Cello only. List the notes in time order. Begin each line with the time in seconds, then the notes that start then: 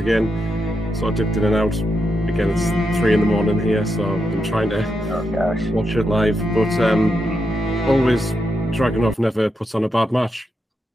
Already playing: F3
0.09 E3
0.93 F3
1.03 E3
1.93 F3
3.64 F3
3.71 E3
4.60 G#3
6.38 F3
7.26 E3